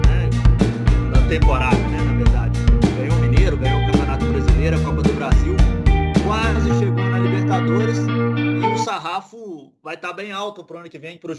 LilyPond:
<<
  \new Staff \with { instrumentName = "Clean electric guitar" } { \time 4/4 \key bes \major \tempo 4 = 108 <bes, bes d' a'>8 bes8 d'8 bes8 d'8 a'8 d'8 bes8 | bes,8 bes8 d'8 bes8 d'8 g'8 d'8 bes8 | ees8 bes8 d'8 bes8 d'8 g'8 d'8 bes8 | bes,8 bes8 d'8 bes8 d'8 bes8 d'8 a'8 | }
  \new Staff \with { instrumentName = "Fingered electric bass" } { \clef bass \time 4/4 \key bes \major bes,,8. a,,8 r16 bes,,8 d,8 c,8 bes,,8 bes,,8 | bes,,8. d,8 r16 bes,,8 d,8 bes,,8 c,8 d,8 | ees,8. d,8 r16 ees,8 f,8 ees,8 d,8 d,8 | r1 | }
  \new DrumStaff \with { instrumentName = "Drums" } \drummode { \time 4/4 <hh bd>8 hh16 bd16 <hh sn>16 hh16 <hh bd>8 <hh bd>8 <hh bd>8 <hh sn>16 sn16 hh8 | <hh bd>8 hh16 bd16 <hh sn>8 hh8 <hh bd>8 hh8 <hh sn>8 hh8 | <hh bd>8 hh8 <hh sn>8 <hh bd>8 <hh bd>8 <hh bd>8 <hh sn>8 hh8 | r4 r4 r4 r4 | }
>>